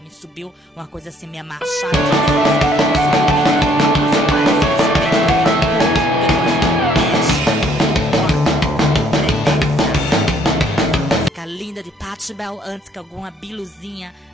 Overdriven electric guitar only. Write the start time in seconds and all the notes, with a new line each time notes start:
1.92 D3 A3 D4
2.10 D3 A3 D4
2.26 D3 A3 D4
2.43 D3 A3 D4
2.60 D3 A3 D4
2.77 D3 A3 D4
2.94 D3 A3 D4
3.09 D3 A3 D4
3.25 D3 A3 D4
3.45 D3 A3 D4
3.62 D3 A3 D4
3.78 D3 A3 D4
3.95 D3 A3 D4
4.12 D3 A3 D4
4.29 D3 A3 D4
4.45 D3 A3 D4
4.62 A2 E3 A3
4.78 A2 E3 A3
4.95 A2 E3 A3
5.11 A2 E3 A3
5.29 A2 E3 A3
5.45 A2 E3 A3
5.62 A2 E3 A3
5.79 E2 B2 E3
5.96 E2 B2 E3
6.13 E2 B2 E3
6.29 E2 B2 E3
6.47 E2 B2 E3
6.63 E2 B2 E3
6.80 E2 B2 E3
6.96 E2 B2 E3
7.13 E2 B2 E3